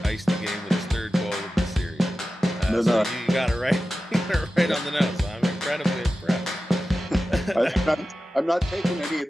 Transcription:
0.05 kick, closed hi-hat, tambourine
0.28 snare, closed hi-hat, tambourine
0.47 clap, closed hi-hat, tambourine
0.71 snare, clap, closed hi-hat, tambourine
0.90 kick, closed hi-hat, tambourine
1.13 snare, closed hi-hat, tambourine
1.32 clap, closed hi-hat, tambourine
1.57 kick, snare, closed hi-hat, tambourine
1.76 kick, closed hi-hat, tambourine
2.00 snare, closed hi-hat, tambourine
2.20 clap, closed hi-hat, tambourine
2.43 snare, clap, closed hi-hat, tambourine
2.62 kick, closed hi-hat, tambourine
2.86 snare, closed hi-hat, tambourine
3.05 clap, closed hi-hat, tambourine
3.29 snare, closed hi-hat, tambourine
3.48 kick, closed hi-hat, tambourine
3.72 snare, closed hi-hat, tambourine
3.91 clap, closed hi-hat, tambourine
4.14 snare, clap, closed hi-hat, tambourine
4.34 kick, closed hi-hat, tambourine
4.57 snare, closed hi-hat, tambourine
4.76 clap, closed hi-hat, tambourine
5.00 snare, closed hi-hat, tambourine
5.19 kick, closed hi-hat, tambourine
5.43 snare, closed hi-hat, tambourine
5.62 clap, closed hi-hat, tambourine
5.85 snare, clap, closed hi-hat, tambourine
6.05 kick, closed hi-hat, tambourine
6.29 snare, closed hi-hat, tambourine
6.47 clap, closed hi-hat, tambourine
6.71 snare, closed hi-hat, tambourine
6.90 kick, snare, crash
7.15 kick, snare
7.33 kick, snare
7.76 kick, snare, crash
8.61 kick, crash, tambourine
8.85 snare, closed hi-hat, tambourine
9.04 clap, closed hi-hat, tambourine

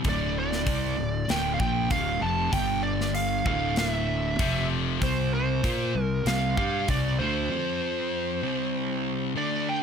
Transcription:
0.03 D1 D2 A2 D3, kick, open hi-hat
0.09 D5
0.39 D5
0.52 snare
0.66 C2 C3 G3 C4, kick, open hi-hat
0.97 D1 D2 A2
1.28 D1 D2 A2 D3 G5, snare, open hi-hat
1.54 F5
1.59 A#1 A#2 F3 A#3 G5, kick
1.89 D1 D2 A2 D3 F5, kick, open hi-hat
2.21 F1 F2 C3 F3 A5
2.52 G1 G2 D3 G3 G5, kick, open hi-hat
2.83 D5
3.01 snare
3.15 F5, open hi-hat
3.45 D1 D2 A2 D3 F5, kick
3.76 E5, snare, open hi-hat
4.39 F1 F2 C3 F3, kick, open hi-hat
5.02 C2 C3 G3 C4 C5, kick, open hi-hat
5.34 C5
5.63 A#2 A#3 F4 A#4, kick, open hi-hat
5.95 C2 C3 G3
6.02 A#4
6.25 C2 C3 G3 C4 F5, snare, open hi-hat
6.57 G2 G3 D4 G4 F5, kick
6.88 C2 C3 G3 C4 D5, kick, open hi-hat
7.19 D2 D3 A3 D4 C5
7.49 F3 C4 F4
8.42 C3 G3 C4
9.35 D3 A3 D4 D5
9.69 G5

